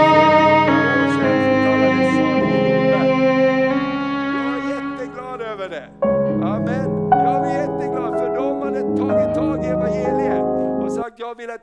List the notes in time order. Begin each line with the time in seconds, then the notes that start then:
Already playing: F#2 C#3 E3 D#4
0.09 G2
0.38 C#3
0.65 D#3 C#4
0.92 C#3
1.22 G#2 C4
1.50 D#3
1.82 F#3
2.12 D#3
2.37 C#2 E3 G#3 C#4
2.46 C4
3.70 C#4
6.02 C#2 C#5
6.29 G#2
6.58 E3
6.85 G#3
7.12 C#4 F#5
7.40 E4
7.66 G#4
7.91 E4
8.13 G#4 E5
8.39 C#4
8.64 G#3
8.87 G#2
9.09 D#2 D#5
9.35 D#3
9.58 F#3
9.83 G#3
10.05 C4 G#4
10.30 F#4
10.53 C4
10.78 G#3